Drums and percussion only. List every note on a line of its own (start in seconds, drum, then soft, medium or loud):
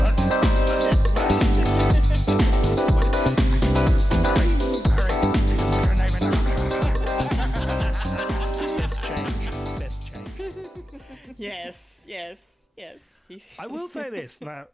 0.06 closed hi-hat soft
0.06 tambourine soft
0.18 open hi-hat loud
0.31 closed hi-hat soft
0.31 tambourine medium
0.42 kick loud
0.42 snare loud
0.42 closed hi-hat medium
0.42 tambourine medium
0.56 closed hi-hat soft
0.56 tambourine soft
0.67 open hi-hat loud
0.80 closed hi-hat soft
0.80 tambourine medium
0.92 kick loud
0.92 closed hi-hat medium
0.92 tambourine medium
1.05 cross-stick medium
1.05 closed hi-hat soft
1.05 tambourine soft
1.16 cross-stick medium
1.16 open hi-hat loud
1.30 closed hi-hat soft
1.30 tambourine medium
1.41 kick loud
1.41 snare loud
1.41 closed hi-hat medium
1.41 tambourine medium
1.54 closed hi-hat soft
1.54 tambourine soft
1.66 open hi-hat loud
1.79 closed hi-hat soft
1.79 tambourine medium
1.90 kick loud
1.90 closed hi-hat medium
1.90 tambourine medium
2.03 closed hi-hat soft
2.03 tambourine soft
2.15 open hi-hat loud
2.28 closed hi-hat soft
2.28 tambourine medium
2.39 kick loud
2.39 snare loud
2.39 closed hi-hat medium
2.39 tambourine medium
2.53 closed hi-hat soft
2.53 tambourine soft
2.64 open hi-hat loud
2.77 closed hi-hat soft
2.77 tambourine medium
2.88 kick loud
2.88 closed hi-hat medium
2.88 tambourine medium
3.02 cross-stick medium
3.02 closed hi-hat soft
3.02 tambourine soft
3.13 cross-stick medium
3.13 open hi-hat loud
3.26 closed hi-hat soft
3.26 tambourine medium
3.37 kick loud
3.37 snare loud
3.37 closed hi-hat medium
3.37 tambourine medium
3.51 closed hi-hat soft
3.51 tambourine soft
3.62 snare medium
3.62 open hi-hat loud
3.75 closed hi-hat soft
3.75 tambourine medium
3.87 kick loud
3.87 closed hi-hat medium
3.87 tambourine medium
4.00 closed hi-hat soft
4.00 tambourine soft
4.11 kick medium
4.11 snare medium
4.11 open hi-hat loud
4.24 closed hi-hat soft
4.24 tambourine medium
4.36 kick loud
4.36 snare loud
4.36 closed hi-hat medium
4.36 tambourine medium
4.49 closed hi-hat soft
4.49 tambourine soft
4.60 open hi-hat medium
4.73 closed hi-hat soft
4.73 tambourine medium
4.85 kick loud
4.85 closed hi-hat medium
4.85 tambourine medium
4.98 cross-stick medium
4.98 closed hi-hat soft
4.98 tambourine soft
5.09 cross-stick medium
5.09 open hi-hat loud
5.23 closed hi-hat soft
5.23 tambourine medium
5.34 kick loud
5.34 snare loud
5.34 closed hi-hat medium
5.34 tambourine medium
5.47 closed hi-hat soft
5.47 tambourine soft
5.59 open hi-hat loud
5.72 closed hi-hat soft
5.72 tambourine medium
5.83 kick loud
5.83 closed hi-hat medium
5.83 tambourine medium
5.97 closed hi-hat soft
5.97 tambourine soft
6.08 open hi-hat loud
6.21 closed hi-hat soft
6.21 tambourine medium
6.33 kick loud
6.33 snare loud
6.33 closed hi-hat medium
6.33 tambourine medium
6.46 closed hi-hat soft
6.46 tambourine soft
6.57 open hi-hat medium
6.71 closed hi-hat soft
6.71 tambourine medium
6.82 kick loud
6.82 closed hi-hat medium
6.82 tambourine medium
6.95 cross-stick medium
6.95 closed hi-hat soft
6.95 tambourine soft
7.06 cross-stick medium
7.06 open hi-hat loud
7.20 closed hi-hat soft
7.20 tambourine medium
7.31 kick loud
7.31 snare loud
7.31 closed hi-hat medium
7.31 tambourine medium
7.44 closed hi-hat soft
7.44 tambourine soft
7.55 open hi-hat loud
7.69 closed hi-hat soft
7.69 tambourine medium
7.80 kick loud
7.80 closed hi-hat medium
7.80 tambourine medium
7.93 closed hi-hat soft
7.93 tambourine soft
8.04 open hi-hat loud
8.18 closed hi-hat soft
8.18 tambourine medium
8.29 kick loud
8.29 snare loud
8.29 closed hi-hat medium
8.29 tambourine medium
8.42 closed hi-hat soft
8.42 tambourine soft
8.54 open hi-hat loud
8.67 closed hi-hat soft
8.67 tambourine medium
8.78 kick loud
8.78 closed hi-hat medium
8.78 tambourine medium
8.92 cross-stick medium
8.92 closed hi-hat soft
8.92 tambourine soft
9.03 cross-stick medium
9.03 open hi-hat loud
9.16 closed hi-hat soft
9.16 tambourine medium
9.28 kick loud
9.28 snare loud
9.28 closed hi-hat loud
9.28 tambourine medium
9.41 closed hi-hat soft
9.41 tambourine soft
9.52 open hi-hat medium
9.65 closed hi-hat soft
9.65 tambourine medium
9.77 kick loud
9.77 closed hi-hat loud
9.77 tambourine medium
9.90 closed hi-hat soft
9.90 tambourine soft
10.01 open hi-hat loud
10.15 closed hi-hat soft
10.15 tambourine medium
10.26 kick loud
10.26 snare loud
10.26 closed hi-hat loud
10.26 tambourine medium
10.39 closed hi-hat soft
10.39 tambourine soft
10.50 open hi-hat medium
10.64 closed hi-hat soft
10.64 tambourine medium
10.75 kick loud
10.75 closed hi-hat loud
10.75 tambourine medium
10.88 cross-stick medium
10.88 closed hi-hat soft
10.88 tambourine soft
11.00 kick medium
11.00 cross-stick medium
11.00 open hi-hat loud
11.13 closed hi-hat soft
11.13 tambourine medium
11.24 kick loud
11.24 snare loud
11.24 closed hi-hat loud
11.24 tambourine medium
11.37 closed hi-hat soft
11.37 tambourine soft
11.49 open hi-hat loud
11.62 closed hi-hat soft
11.62 tambourine medium
11.73 kick loud
11.73 closed hi-hat loud
11.73 tambourine medium
11.87 closed hi-hat soft
11.87 tambourine soft
11.98 kick medium
11.98 snare medium
11.98 open hi-hat loud
12.11 closed hi-hat soft
12.11 tambourine medium
12.23 kick loud
12.23 snare loud
12.23 closed hi-hat loud
12.23 tambourine medium
12.36 closed hi-hat soft
12.36 tambourine soft
12.47 cross-stick medium
12.47 open hi-hat medium
12.61 closed hi-hat soft
12.61 tambourine medium